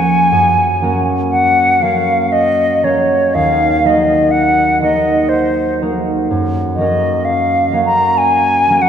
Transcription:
Already playing: D#2 F3 F#3 A#3 C#4 A#4 G#5
0.32 F#2
0.82 F#3 A#3 C#4 A#4
1.31 F#5
1.82 F#3 A#3 C#4 A#4 F5
2.32 D#5
2.83 F#3 A#3 C#4 A#4 C#5
3.34 D#2 F5
3.85 F#3 A#3 D#4 A#4 D#5
4.31 F#5
4.81 F#3 A#3 D#4 A#4 D#5
5.29 C5
5.81 F#3 A#3 D#4 A#4
6.31 F#2
6.75 F#3 D#5
6.80 A#3 C#4 A#4
7.25 F5
7.72 F#3 A#3 C#4 A#4
7.85 A#5
8.18 G#5
8.70 F#3 A#3 C#4 A#4
8.82 F#5

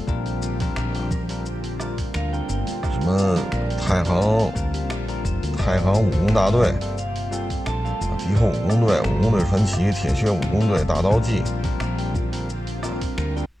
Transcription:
Already playing: A#2 F4
0.07 A#1 D3 G3 C4 D4 F4 G4 A#4, kick, shaker
0.26 open hi-hat, shaker
0.42 F4, shaker
0.60 G3 C4 D4 F4 A#4, kick, open hi-hat, low conga, shaker
0.76 A#1 A#4, finger snap, low woodblock, shaker
0.95 G5, open hi-hat, shaker
1.11 A#4, kick, high conga, low conga, shaker
1.29 G3 C4 D4 F4 A#4, open hi-hat, shaker
1.46 shaker
1.64 open hi-hat, shaker
1.79 G3 C4 D4 F4 A#4, low woodblock, shaker
1.98 kick, open hi-hat, shaker
2.14 D2 A#4 F5, finger snap, shaker
2.32 G3 C4 D4 F4 A#4 G5, shaker
2.49 G1 A#4 G5, shaker
2.67 open hi-hat, high conga, shaker
2.83 G3 C4 D4 F4 A#4 A5, kick, low woodblock, shaker
3.01 open hi-hat, shaker
3.18 F4 F5, shaker
3.36 G3 C4 D4 F4 A#4, open hi-hat, low conga, shaker
3.52 A#1 A#4 D5, finger snap, shaker
3.70 G5, open hi-hat, shaker
3.86 A#4, kick, high conga, low conga, low woodblock, shaker
4.05 G3 C4 D4 F4 A#4, open hi-hat, shaker
4.22 F5, shaker
4.39 open hi-hat, shaker
4.55 D2 G3 C4 D4 F4 A#4, kick, shaker
4.74 G4, open hi-hat, shaker
4.90 A#1 G4, finger snap, low woodblock, shaker
5.08 G3 C4 D4 F4 A#4, open hi-hat, shaker
5.25 F1 C5, kick, shaker
5.43 D2, open hi-hat, high conga, shaker
5.58 G1 C3 G3 A#3 C4 F4 G4 A4 C5 D5, kick, low woodblock, shaker
5.78 open hi-hat, shaker
5.94 F4 C5, shaker
6.12 G3 A#3 C4 F4 A4, kick, open hi-hat, low conga, shaker
6.28 G1 A4 E5, finger snap, shaker
6.47 F5, open hi-hat, shaker
6.62 F4 D5, kick, high conga, low conga, low woodblock, shaker
6.81 G3 A#3 C4 F4 A4, open hi-hat, shaker
6.98 F5, shaker
7.16 open hi-hat, shaker
7.31 G3 A#3 C4 F4 A4 G5, shaker
7.50 kick, open hi-hat, shaker
7.66 A#1 A4 A5, finger snap, low woodblock, shaker
7.84 G3 A#3 C4 F4 A4 F5, shaker
8.01 F1 F4, shaker
8.19 open hi-hat, high conga, shaker
8.35 G3 A#3 C4 F4 A4 D5, kick, shaker
8.54 open hi-hat, shaker
8.64 G5
8.70 F4 F5, low woodblock, shaker
8.87 G3 A3 A#3 C4 F4, open hi-hat, low conga, shaker
9.04 G1 A4 A#5, finger snap, shaker
9.23 F5, open hi-hat, shaker
9.38 F4 G5, kick, high conga, low conga, shaker
9.57 G3 A#3 C4 F4 A4, open hi-hat, shaker
9.73 F5, low woodblock, shaker
9.92 open hi-hat, shaker
10.07 C2 G3 A#3 C4 F4 A4, kick, shaker
10.26 open hi-hat, shaker
10.42 D2 A4, finger snap, shaker
10.60 G3 A#3 C4 F4 A4 F5, open hi-hat, shaker
10.77 F1 F4, kick, low woodblock, shaker
10.95 open hi-hat, high conga, shaker
11.10 A#1 D3 G3 A#3 C4 D4 F4 A#4, kick, shaker
11.29 open hi-hat, shaker
11.46 F4, shaker
11.63 G3 C4 D4 F4 A#4, kick, open hi-hat, low conga, shaker
11.80 A#1 A#4, finger snap, low woodblock, shaker
11.98 G5, open hi-hat, shaker
12.14 F4, kick, high conga, low conga, shaker
12.32 G3 C4 D4 F4 A#4, open hi-hat, shaker
12.49 shaker
12.67 open hi-hat, shaker
12.83 G3 C4 D4 F4 A#4, low woodblock, shaker
13.01 kick, open hi-hat, shaker
13.18 D2 A#4, finger snap, shaker
13.35 G3 C4 D4 F4 A#4 G5, shaker

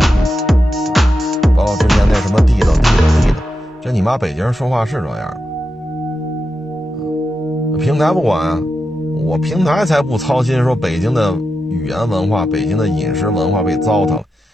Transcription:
Already playing: D#4 D#5 F#5 A#5
0.02 D#1, kick, clap, closed hi-hat
0.25 open hi-hat
0.39 closed hi-hat
0.49 kick, closed hi-hat
0.73 open hi-hat
0.86 closed hi-hat
0.96 kick, clap, closed hi-hat
1.20 open hi-hat
1.33 closed hi-hat
1.43 kick, closed hi-hat
1.67 open hi-hat
1.80 kick, cross-stick, closed hi-hat
1.91 D#1, kick, clap, closed hi-hat
2.14 clap, open hi-hat
2.28 closed hi-hat
2.38 kick, closed hi-hat
2.61 D#1, kick, cross-stick, open hi-hat
2.75 closed hi-hat
2.85 clap, closed hi-hat
2.98 D#2, cross-stick
3.09 open hi-hat
3.22 D#1, closed hi-hat
3.32 D#3 D#4 A#4 F#5
7.10 A#5
10.88 F#5

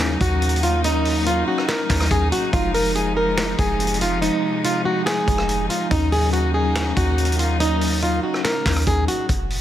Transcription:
Already playing: D#2 C#3 F#3 A#3 C#4 D#4 G#4
0.00 clap
0.21 D#2 F#4, kick, closed hi-hat
0.42 closed hi-hat
0.49 closed hi-hat
0.56 closed hi-hat
0.63 F4, closed hi-hat
0.82 F#3 C#4 D#4, closed hi-hat
1.05 open hi-hat
1.26 F4, closed hi-hat
1.46 F#3 C#4 D#4 F#4
1.58 cross-stick
1.68 A#4, snare, clap, closed hi-hat
1.88 D#2 F#3 C#4 D#4, kick, snare, clap, closed hi-hat
1.95 closed hi-hat
2.00 cross-stick, snare, closed hi-hat
2.06 closed hi-hat
2.11 D#2 G#4, kick, closed hi-hat
2.32 F#4, closed hi-hat
2.52 F1 C3 F3 G#3 D#4 F4, kick, closed hi-hat
2.74 A#4, open hi-hat
2.83 F3 G#3 D#4
2.95 G#4, closed hi-hat
3.17 A#4
3.25 F3 G#3 D#4
3.37 snare, clap, closed hi-hat
3.59 F1 G#4, kick, closed hi-hat
3.80 closed hi-hat
3.87 closed hi-hat
3.94 closed hi-hat
4.01 F4, closed hi-hat
4.20 F3 G#3 D#4, closed hi-hat
4.64 F4, closed hi-hat
4.84 F3 G#3 D#4 F#4
5.06 G#4, snare, clap, closed hi-hat
5.26 F1 F3 G#3 D#4, kick, closed hi-hat
5.38 cross-stick
5.49 closed hi-hat
5.70 F4, closed hi-hat
5.89 D#2 C#3 F#3 A#3 C#4 D#4, kick, closed hi-hat
6.12 G#4, open hi-hat
6.21 F#3 C#4 D#4
6.33 F#4, closed hi-hat
6.54 G#4
6.63 F#3 C#4 D#4
6.75 snare, clap, closed hi-hat
6.97 D#2 F#4, kick, closed hi-hat
7.18 closed hi-hat
7.25 closed hi-hat
7.32 closed hi-hat
7.39 F4, closed hi-hat
7.58 F#3 C#4 D#4, closed hi-hat
7.81 open hi-hat
8.02 F4, closed hi-hat
8.21 F#3 C#4 D#4 F#4
8.34 cross-stick
8.44 A#4, snare, clap, closed hi-hat
8.64 D#2 F#3 C#4 D#4, kick, snare, clap, closed hi-hat
8.71 closed hi-hat
8.76 cross-stick, closed hi-hat
8.82 closed hi-hat
8.87 D#2 G#4, kick, closed hi-hat
9.08 F#4, closed hi-hat
9.29 F1, kick, closed hi-hat
9.50 open hi-hat

